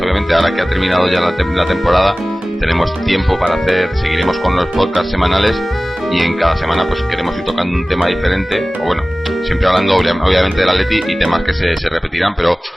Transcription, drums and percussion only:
0.11 davul low medium
0.27 davul high soft
0.41 davul high medium
0.65 davul low loud
0.92 davul high medium
1.15 davul high medium
1.27 davul high soft
1.38 davul low medium
1.53 davul high soft
1.67 davul high medium
1.81 davul high soft
1.91 davul low medium
2.17 davul high medium
2.30 davul high soft
2.42 davul high medium
2.54 davul high soft
2.65 davul low medium
2.81 davul high soft
2.96 davul high medium
3.20 davul low medium
3.47 davul high medium
3.69 davul high medium
3.81 davul high soft
3.92 davul low loud
4.07 davul high soft
4.23 davul high medium
4.45 davul low medium
4.73 davul high medium
4.95 davul high medium
5.07 davul high soft
5.18 davul low loud
5.33 davul high soft
5.47 davul high medium
5.71 davul low loud
5.97 davul high medium
6.20 davul high medium
6.33 davul high soft
6.44 davul low medium
6.60 davul high soft
6.74 davul high medium
6.98 davul low medium
7.12 davul high soft
7.37 davul high soft
7.48 davul high medium
7.61 davul high soft
7.73 davul low medium
7.87 davul high soft
8.02 davul high medium
8.25 davul low loud
8.52 davul high medium
8.75 davul high medium
8.86 davul high soft
8.97 davul low medium
9.11 davul high soft
9.26 davul high medium
9.50 davul low medium
9.77 davul high medium
9.99 davul high medium
10.11 davul high soft
10.22 davul low loud
10.37 davul high soft
10.51 davul high medium
10.75 davul low medium
11.02 davul high medium
11.25 davul high medium
11.36 davul high soft
11.47 davul low medium

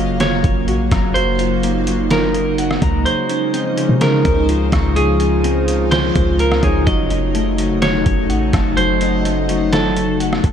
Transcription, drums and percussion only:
0.20 snare loud
0.20 closed hi-hat medium
0.44 kick loud
0.44 closed hi-hat medium
0.68 closed hi-hat medium
0.91 kick medium
0.91 cross-stick loud
0.91 closed hi-hat medium
1.16 closed hi-hat medium
1.39 closed hi-hat medium
1.63 closed hi-hat medium
1.87 closed hi-hat medium
2.11 snare loud
2.11 closed hi-hat medium
2.34 closed hi-hat medium
2.58 closed hi-hat medium
2.71 cross-stick loud
2.82 kick medium
2.82 closed hi-hat medium
3.06 closed hi-hat medium
3.29 closed hi-hat medium
3.54 closed hi-hat medium
3.78 closed hi-hat medium
4.01 snare loud
4.01 closed hi-hat medium
4.25 kick loud
4.25 closed hi-hat medium
4.49 closed hi-hat medium
4.72 kick medium
4.72 cross-stick loud
4.72 closed hi-hat medium
4.96 closed hi-hat medium
5.20 closed hi-hat medium
5.44 closed hi-hat medium
5.68 closed hi-hat medium
5.92 snare loud
5.92 closed hi-hat medium
6.15 kick loud
6.15 closed hi-hat medium
6.39 closed hi-hat medium
6.52 cross-stick loud
6.63 kick medium
6.63 closed hi-hat medium
6.87 kick loud
6.87 closed hi-hat medium
7.10 closed hi-hat medium
7.35 closed hi-hat medium
7.58 closed hi-hat medium
7.82 snare loud
7.82 closed hi-hat medium
8.06 kick medium
8.06 closed hi-hat medium
8.30 closed hi-hat medium
8.53 kick medium
8.53 cross-stick loud
8.53 closed hi-hat medium
8.77 closed hi-hat medium
9.01 closed hi-hat medium
9.25 closed hi-hat medium
9.49 closed hi-hat medium
9.73 snare loud
9.73 closed hi-hat medium
9.97 closed hi-hat medium
10.20 closed hi-hat medium
10.33 cross-stick medium
10.44 kick medium
10.44 closed hi-hat medium

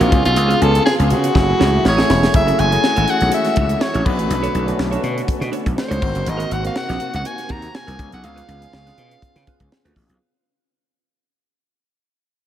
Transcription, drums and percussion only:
0.01 closed hi-hat medium
0.12 kick loud
0.12 closed hi-hat medium
0.25 closed hi-hat medium
0.36 closed hi-hat loud
0.51 closed hi-hat medium
0.62 closed hi-hat medium
0.75 closed hi-hat medium
0.87 snare loud
1.00 closed hi-hat medium
1.10 closed hi-hat medium
1.24 closed hi-hat medium
1.35 kick loud
1.35 snare medium
1.61 snare medium
1.85 snare medium
1.98 snare loud
2.10 snare loud
2.23 snare loud
2.34 kick loud
2.34 closed hi-hat loud
2.48 closed hi-hat medium
2.59 closed hi-hat medium
2.72 closed hi-hat medium
2.84 snare medium
2.96 closed hi-hat medium
3.08 closed hi-hat medium
3.21 closed hi-hat medium
3.32 closed hi-hat loud
3.45 snare soft
3.45 closed hi-hat soft
3.56 kick loud
3.56 closed hi-hat medium
3.69 closed hi-hat medium
3.81 snare loud
3.94 closed hi-hat soft
4.06 kick loud
4.06 crash medium
4.19 closed hi-hat medium
4.31 closed hi-hat loud
4.44 closed hi-hat medium
4.55 closed hi-hat medium
4.68 closed hi-hat medium
4.79 snare loud
4.93 closed hi-hat medium
5.04 closed hi-hat medium
5.18 closed hi-hat medium
5.28 kick loud
5.28 closed hi-hat loud
5.42 closed hi-hat medium
5.53 closed hi-hat medium
5.66 kick loud
5.66 closed hi-hat medium
5.78 snare loud
5.91 closed hi-hat medium
6.02 kick loud
6.02 crash medium
6.15 closed hi-hat medium
6.26 closed hi-hat loud
6.40 closed hi-hat medium
6.51 closed hi-hat medium
6.65 closed hi-hat medium
6.76 snare loud
6.89 snare soft
6.89 closed hi-hat soft
7.00 closed hi-hat medium
7.14 closed hi-hat medium
7.25 closed hi-hat loud
7.38 snare soft
7.38 closed hi-hat medium
7.49 kick medium
7.49 closed hi-hat medium
7.62 closed hi-hat medium
7.75 snare loud
7.88 closed hi-hat medium
7.99 kick loud
7.99 closed hi-hat medium
8.12 closed hi-hat medium
8.24 closed hi-hat loud
8.38 closed hi-hat medium
8.49 closed hi-hat medium
8.62 closed hi-hat medium
8.73 snare medium
8.87 snare soft
8.87 closed hi-hat soft
8.98 closed hi-hat medium
9.11 closed hi-hat medium
9.22 kick loud
9.22 closed hi-hat medium
9.36 snare soft
9.36 closed hi-hat medium
9.47 kick loud
9.47 closed hi-hat medium
9.60 kick medium
9.60 closed hi-hat medium
9.72 snare loud
9.85 closed hi-hat medium
9.96 kick medium
9.96 open hi-hat medium
10.10 closed hi-hat medium

